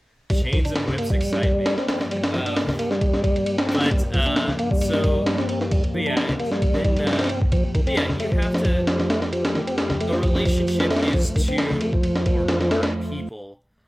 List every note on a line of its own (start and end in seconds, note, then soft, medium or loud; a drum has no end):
0.30 7.48 G2 medium
0.30 13.29 F3 medium
0.30 0.42 G3 medium
0.30 7.48 A#3 medium
0.30 7.48 G4 medium
0.30 kick loud
0.30 ride medium
0.53 0.59 F3 medium
0.53 kick medium
0.53 ride medium
0.65 0.74 D4 medium
0.65 ride soft
0.76 snare loud
0.76 ride medium
0.88 snare soft
0.88 high conga medium
0.98 1.09 A#3 medium
0.98 ride medium
1.10 1.42 G3 medium
1.10 kick medium
1.21 ride medium
1.33 snare soft
1.43 1.77 G3 medium
1.43 kick medium
1.43 ride medium
1.66 snare loud
1.66 ride medium
1.78 1.87 C4 medium
1.78 snare soft
1.88 1.99 C4 medium
1.88 snare medium
1.88 ride medium
2.01 snare soft
2.11 2.23 G3 medium
2.11 ride medium
2.23 snare medium
2.23 ride medium
2.33 2.40 F3 medium
2.33 snare soft
2.46 2.54 D4 medium
2.46 ride medium
2.56 snare loud
2.56 ride medium
2.67 snare soft
2.67 high conga medium
2.79 2.89 A#3 medium
2.79 ride medium
2.90 3.22 G3 medium
2.90 snare soft
3.01 kick loud
3.01 ride medium
3.13 snare soft
3.23 3.57 G3 medium
3.23 kick medium
3.23 ride medium
3.36 ride soft
3.46 ride medium
3.58 3.67 C4 medium
3.58 snare loud
3.69 3.79 C4 medium
3.69 snare medium
3.69 ride medium
3.75 snare medium
3.75 ride medium
3.81 snare medium
3.81 ride medium
3.86 snare medium
3.86 ride medium
3.91 4.03 G3 medium
3.91 kick loud
3.91 ride medium
4.14 4.20 F3 medium
4.14 kick medium
4.14 ride medium
4.26 4.35 D4 medium
4.26 ride soft
4.36 snare loud
4.36 ride medium
4.48 snare soft
4.48 high conga medium
4.59 4.70 A#3 medium
4.59 ride medium
4.71 5.03 G3 medium
4.71 kick medium
4.81 ride medium
4.94 snare soft
5.04 5.38 G3 medium
5.04 kick medium
5.04 ride medium
5.27 snare loud
5.27 ride medium
5.38 5.48 C4 medium
5.38 snare medium
5.49 5.60 C4 medium
5.49 ride medium
5.61 snare soft
5.72 5.83 G3 medium
5.72 kick loud
5.72 ride medium
5.84 ride soft
5.95 6.01 F3 medium
6.07 6.15 D4 medium
6.17 snare loud
6.17 ride medium
6.29 snare soft
6.29 high conga medium
6.39 6.50 A#3 medium
6.39 ride medium
6.52 6.83 G3 medium
6.52 snare soft
6.62 kick loud
6.62 ride medium
6.74 snare soft
6.84 7.18 G3 medium
6.84 kick medium
6.84 ride medium
6.97 ride soft
7.07 snare medium
7.07 ride medium
7.13 snare medium
7.13 ride medium
7.19 7.28 C4 medium
7.19 snare medium
7.19 ride medium
7.24 snare medium
7.24 ride medium
7.30 7.40 C4 medium
7.30 ride medium
7.42 kick medium
7.52 13.29 F2 medium
7.52 7.64 F3 medium
7.52 13.29 A3 medium
7.52 11.09 G4 medium
7.52 kick loud
7.52 ride medium
7.75 7.81 D#3 medium
7.75 kick medium
7.75 ride medium
7.87 7.96 C4 medium
7.87 ride soft
7.97 snare loud
7.97 ride medium
8.09 snare soft
8.09 high conga medium
8.20 8.31 A3 medium
8.20 ride medium
8.32 8.64 F3 medium
8.32 kick medium
8.42 ride medium
8.54 snare soft
8.65 8.98 F3 medium
8.65 kick medium
8.65 ride medium
8.87 snare loud
8.87 ride medium
9.00 9.10 F3 medium
9.00 snare medium
9.10 9.20 A3 medium
9.10 snare medium
9.10 ride medium
9.22 snare soft
9.33 9.44 F3 medium
9.33 ride medium
9.45 snare loud
9.45 ride medium
9.55 9.61 D#3 medium
9.55 snare soft
9.67 9.76 C4 medium
9.67 ride medium
9.78 snare loud
9.78 ride medium
9.90 snare soft
9.90 high conga medium
10.01 10.11 A3 medium
10.01 ride medium
10.13 10.45 F3 medium
10.13 snare soft
10.23 kick loud
10.23 ride medium
10.35 snare soft
10.46 10.79 F3 medium
10.46 kick medium
10.46 ride medium
10.58 ride soft
10.68 ride medium
10.80 10.90 F3 medium
10.80 snare loud
10.91 11.01 A3 medium
10.91 snare medium
10.91 ride medium
10.97 snare medium
10.97 ride medium
11.03 snare medium
11.03 ride medium
11.08 snare medium
11.08 ride medium
11.13 11.25 F3 medium
11.13 13.29 F4 medium
11.13 kick loud
11.13 ride medium
11.36 11.42 D#3 medium
11.36 kick medium
11.36 ride medium
11.48 11.57 C4 medium
11.48 ride soft
11.58 snare loud
11.58 ride medium
11.70 snare soft
11.70 high conga medium
11.81 11.92 A3 medium
11.81 ride medium
11.93 12.25 F3 medium
11.93 kick medium
12.03 ride medium
12.16 snare medium
12.26 12.60 F3 medium
12.26 kick medium
12.26 ride medium
12.49 snare loud
12.49 ride medium
12.61 12.71 F3 loud
12.61 snare medium
12.71 12.82 A3 medium
12.71 snare loud
12.71 ride medium
12.83 snare loud
12.83 ride medium